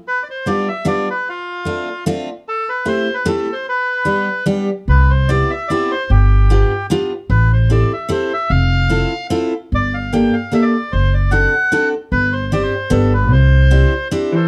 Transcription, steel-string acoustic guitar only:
X:1
M:3/4
L:1/8
Q:"Swing" 1/4=150
K:Gmix
V:1 name="Steel-string acoustic guitar"
z2 [G,B,DF] z [G,B,DF] z | z2 [A,CDF] z [A,CDF] z | z2 [A,CEG] z [A,CEG] z | z2 [G,B,DG] z [G,B,DG] z |
z2 [B,CEG] z [B,CEG] z | z2 [B,DFG] z [B,DFG] z | z2 [CEGA] z [CEGA] z | z2 [CEFA] z [CEFA] z |
z2 [_B,DGA] z [B,DGA] z | z2 [CD^FA] z [CDFA] z | z2 [CDGc] z [B,DGA] z | z2 [CDEG] z [CDEG] z |]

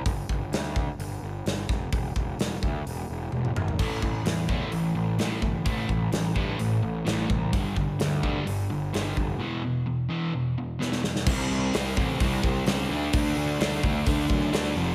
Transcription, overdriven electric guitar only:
X:1
M:4/4
L:1/8
Q:1/4=129
K:Am
V:1 name="Overdriven electric guitar" clef=bass
z8 | z8 | [A,,E,A,] [A,,E,] [A,,E,] [A,,E,A,] [A,,E,] [A,,E,] [A,,E,A,] [A,,E,] | [A,,E,A,] [A,,E,] [A,,E,] [A,,E,A,] [A,,E,] [A,,E,] [A,,E,A,] [A,,E,] |
[G,,D,G,] [G,,D,] [G,,D,] [G,,D,G,] [G,,D,] [G,,D,] [G,,D,G,] [G,,D,] | [E,,B,,E,] [E,,B,,] [E,,B,,] [E,,B,,E,] [E,,B,,] [E,,B,,] [E,,B,,E,] [E,,B,,] | [C,G,C]2 [C,G,C] [C,G,C] [C,G,C]2 [C,G,C] [D,A,D] | [D,A,D]2 [D,A,D] [D,A,D] [D,A,D]2 [D,A,D] [F,,C,F,] |]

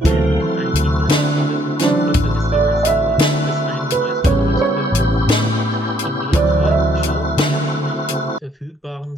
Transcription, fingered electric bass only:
X:1
M:12/8
L:1/8
Q:3/8=57
K:D
V:1 name="Fingered electric bass" clef=bass
D,, z D,, D,3 A,,,3 D,3 | A,,, z A,,, A,,3 D,,3 D,3 |]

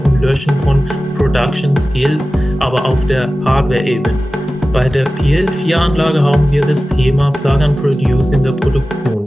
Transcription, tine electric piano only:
X:1
M:4/4
L:1/16
Q:1/4=105
K:D
V:1 name="Tine electric piano" clef=bass
[D,F,A,F]2 z [D,F,A,F]3 [D,F,A,F]2 [D,F,A,F]3 [D,F,A,F] z2 [D,G,B,F]2 | [D,G,B,F]2 z [D,G,B,F]3 [D,G,B,F]2 [D,G,B,F]3 [D,G,B,F] z2 [D,G,B,F]2 | [D,F,A,F]2 z [D,F,A,F]3 [D,F,A,F]2 [D,F,A,F]3 [D,F,A,F] z2 [D,F,A,F]2 | [E,G,B,F]2 z [E,G,B,F]3 [E,G,B,F]2 [E,G,B,F]3 [E,G,B,F] z2 [E,G,B,F]2 |]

